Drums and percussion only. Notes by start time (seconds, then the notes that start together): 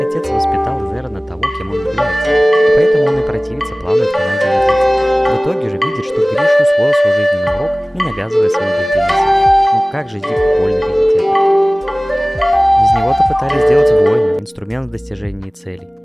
1.43 high woodblock
1.98 high woodblock, low woodblock
2.53 high woodblock
3.06 high woodblock, low woodblock
3.61 high woodblock
4.14 high woodblock, low woodblock
4.69 high woodblock
5.25 high woodblock, low woodblock
5.82 high woodblock
6.38 high woodblock, low woodblock
6.93 high woodblock
7.47 high woodblock, low woodblock
8.00 high woodblock
8.54 high woodblock, low woodblock
9.09 high woodblock
9.67 high woodblock
10.24 high woodblock
10.82 high woodblock, low woodblock
11.35 high woodblock
11.88 high woodblock, low woodblock
12.41 high woodblock
12.96 high woodblock, low woodblock
13.50 high woodblock
14.06 high woodblock, low woodblock